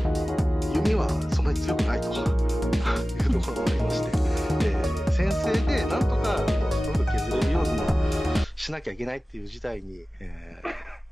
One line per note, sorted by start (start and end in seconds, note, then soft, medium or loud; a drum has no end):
0.00 0.73 G#4 medium
0.00 0.90 D#5 medium
0.00 0.15 B5 medium
0.04 0.35 D#2 medium
0.04 0.21 D#3 loud
0.04 0.21 F4 medium
0.04 0.21 F#4 medium
0.04 0.21 G#4 medium
0.04 0.21 D#5 loud
0.15 2.88 D#4 medium
0.15 open hi-hat medium
0.28 0.37 D#3 medium
0.28 0.37 F4 medium
0.28 0.37 F#4 medium
0.28 0.37 G#4 medium
0.28 0.37 C#5 loud
0.28 2.02 F5 medium
0.28 closed hi-hat medium
0.36 0.70 D#2 loud
0.36 0.72 D#3 medium
0.36 0.72 F#4 medium
0.36 6.01 A#4 medium
0.36 kick loud
0.36 closed hi-hat medium
0.62 open hi-hat loud
0.75 1.05 D#2 loud
0.75 0.91 D#3 medium
0.75 0.91 F4 medium
0.75 0.91 F#4 medium
0.75 0.91 G#4 medium
0.75 0.91 C#5 medium
0.75 closed hi-hat medium
0.85 kick loud
0.85 snare loud
0.85 closed hi-hat medium
0.98 1.08 D#3 medium
0.98 1.08 F4 medium
0.98 1.08 F#4 medium
0.98 1.08 G#4 medium
0.98 1.08 C#5 loud
1.09 1.40 D#2 medium
1.09 open hi-hat medium
1.22 closed hi-hat medium
1.32 kick loud
1.32 closed hi-hat medium
1.45 1.75 D#2 medium
1.56 open hi-hat loud
1.68 1.85 D#3 medium
1.68 1.85 F4 medium
1.68 1.85 F#4 medium
1.68 1.85 G#4 medium
1.68 1.85 D#5 loud
1.68 closed hi-hat medium
1.79 kick loud
1.79 snare loud
1.79 closed hi-hat medium
1.92 2.22 A#1 medium
1.92 2.08 A#3 loud
1.92 2.08 F4 medium
1.92 2.08 G#4 medium
1.92 2.08 A#4 medium
1.92 2.08 D#5 loud
2.02 open hi-hat medium
2.15 2.24 A#3 medium
2.15 2.24 F4 medium
2.15 2.24 G#4 medium
2.15 2.24 A#4 medium
2.15 2.24 C#5 loud
2.15 closed hi-hat medium
2.26 2.58 A#1 loud
2.26 2.59 A#3 medium
2.26 2.59 A#4 medium
2.26 4.13 F5 medium
2.26 kick loud
2.26 closed hi-hat medium
2.33 4.89 C#6 medium
2.39 closed hi-hat soft
2.49 open hi-hat medium
2.58 2.93 A#1 medium
2.58 2.78 A#3 medium
2.58 2.78 F4 medium
2.58 2.78 G#4 medium
2.58 2.78 A#4 medium
2.58 2.78 C#5 medium
2.58 4.79 A#5 medium
2.58 closed hi-hat medium
2.73 kick loud
2.73 snare loud
2.73 closed hi-hat medium
2.86 2.95 A#3 medium
2.86 2.95 F4 medium
2.86 2.95 G#4 medium
2.86 2.95 A#4 medium
2.86 2.95 C#5 loud
2.86 closed hi-hat soft
2.96 3.28 A#1 medium
2.96 open hi-hat medium
3.09 closed hi-hat medium
3.20 kick loud
3.20 closed hi-hat medium
3.32 3.41 F2 loud
3.32 closed hi-hat soft
3.43 open hi-hat loud
3.56 3.76 A#3 medium
3.56 3.76 F4 medium
3.56 3.76 G#4 medium
3.56 3.76 A#4 medium
3.56 3.76 C#5 medium
3.56 closed hi-hat medium
3.67 kick loud
3.67 snare loud
3.67 closed hi-hat medium
3.79 4.10 A#1 medium
3.79 3.88 A#3 medium
3.79 3.88 F4 medium
3.79 3.88 G#4 medium
3.79 3.88 A#4 medium
3.79 3.88 D#5 loud
3.79 closed hi-hat soft
3.90 4.02 D#3 medium
3.90 4.02 F4 medium
3.90 4.02 G#4 medium
3.90 4.02 A#4 medium
3.90 4.02 D#5 loud
3.90 open hi-hat medium
4.03 closed hi-hat medium
4.13 4.45 D#2 loud
4.13 4.47 D#3 medium
4.13 6.67 D#4 medium
4.13 4.47 F4 medium
4.13 4.47 F#4 medium
4.13 4.47 G#4 medium
4.13 4.47 C#5 loud
4.13 8.44 D#5 medium
4.13 8.44 D#6 medium
4.13 kick loud
4.13 closed hi-hat medium
4.13 crash medium
4.37 open hi-hat loud
4.50 4.80 D#2 loud
4.50 4.66 D#3 medium
4.50 4.66 F4 medium
4.50 4.66 F#4 medium
4.50 4.66 G#4 medium
4.50 4.66 C#5 medium
4.50 closed hi-hat medium
4.60 6.67 F#5 medium
4.60 kick loud
4.60 snare loud
4.60 closed hi-hat medium
4.73 4.83 D#3 loud
4.73 4.83 F4 medium
4.73 4.83 F#4 medium
4.73 4.83 G#4 medium
4.73 4.83 C#5 loud
4.84 5.16 D#2 medium
4.84 5.28 C#5 medium
4.84 open hi-hat medium
4.97 closed hi-hat medium
5.07 kick loud
5.07 closed hi-hat medium
5.20 5.50 D#2 medium
5.31 5.48 D#5 medium
5.31 open hi-hat loud
5.43 5.60 D#3 medium
5.43 5.60 F4 medium
5.43 5.60 F#4 medium
5.43 5.60 G#4 medium
5.43 5.60 D#5 medium
5.43 closed hi-hat medium
5.54 kick loud
5.54 snare loud
5.54 closed hi-hat medium
5.67 5.97 D#2 medium
5.67 5.83 D#3 loud
5.67 5.83 F4 medium
5.67 5.83 F#4 medium
5.67 5.83 G#4 medium
5.67 5.83 D#5 loud
5.78 open hi-hat medium
5.90 5.99 F4 medium
5.90 5.99 F#4 medium
5.90 5.99 G#4 medium
5.90 5.99 C#5 loud
5.90 closed hi-hat medium
6.01 6.33 G#1 loud
6.01 6.34 G#3 medium
6.01 6.34 F#4 medium
6.01 8.41 G#4 medium
6.01 6.34 A#4 medium
6.01 6.34 B4 medium
6.01 6.34 C#5 loud
6.01 kick loud
6.01 closed hi-hat medium
6.24 open hi-hat loud
6.37 6.68 G#1 loud
6.37 6.53 G#3 medium
6.37 6.53 F#4 medium
6.37 6.53 A#4 medium
6.37 6.53 B4 medium
6.37 6.53 C#5 medium
6.37 closed hi-hat medium
6.48 6.56 D#5 medium
6.48 kick loud
6.48 snare loud
6.48 closed hi-hat medium
6.53 8.41 D#5 medium
6.61 6.70 G#3 loud
6.61 6.70 F#4 medium
6.61 6.70 A#4 medium
6.61 6.70 B4 medium
6.61 6.70 C#5 loud
6.61 6.67 D#5 medium
6.71 7.03 G#1 medium
6.71 6.89 C#5 medium
6.71 open hi-hat loud
6.84 closed hi-hat medium
6.95 kick loud
6.95 closed hi-hat medium
7.07 7.38 G#1 medium
7.07 7.70 F#5 medium
7.18 open hi-hat loud
7.31 7.47 G#3 medium
7.31 7.47 F#4 medium
7.31 7.47 A#4 medium
7.31 7.47 B4 medium
7.31 7.47 D#5 medium
7.31 closed hi-hat medium
7.42 kick loud
7.42 snare loud
7.42 closed hi-hat medium
7.54 7.85 D#2 medium
7.54 7.71 D#3 loud
7.54 7.71 F4 medium
7.54 7.71 F#4 medium
7.54 7.71 G#4 medium
7.54 7.71 D#5 loud
7.65 8.44 D#4 medium
7.65 open hi-hat loud
7.78 7.87 D#3 medium
7.78 7.87 F4 medium
7.78 7.87 F#4 medium
7.78 7.87 G#4 medium
7.78 7.87 C#5 loud
7.78 closed hi-hat medium
7.85 8.20 D#2 loud
7.85 8.22 D#3 medium
7.85 8.22 F4 medium
7.85 8.22 F#4 medium
7.85 8.22 G#4 medium
7.85 8.44 A#4 medium
7.85 8.22 C#5 loud
7.85 kick loud
7.85 closed hi-hat medium
8.08 8.44 F#5 medium
8.08 open hi-hat loud
8.25 8.44 D#2 loud
8.25 8.41 D#3 medium
8.25 8.41 F4 medium
8.25 8.41 F#4 medium
8.25 8.41 G#4 medium
8.25 8.41 C#5 medium
8.25 closed hi-hat medium
8.35 kick loud
8.35 snare loud
8.35 closed hi-hat medium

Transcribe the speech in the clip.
弓はそんなに強くないと。いうところもありまして、えー、先生でなんとか、あの、一人削れるように、まあ、しなきゃいけないっていう事態に、えー、